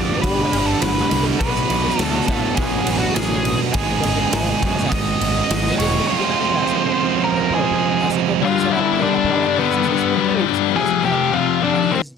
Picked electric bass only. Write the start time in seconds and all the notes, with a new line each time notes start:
Already playing: F2
0.23 G1
0.53 G1
0.82 G1
1.11 C2
1.40 B1
1.70 B1
1.99 D2
2.28 A2
2.57 B1
2.88 A1
3.16 A1
3.74 G#1
4.04 G#1
4.33 G#1
4.62 F#2
4.91 G#1
5.21 G#1
5.50 G#1
5.79 E1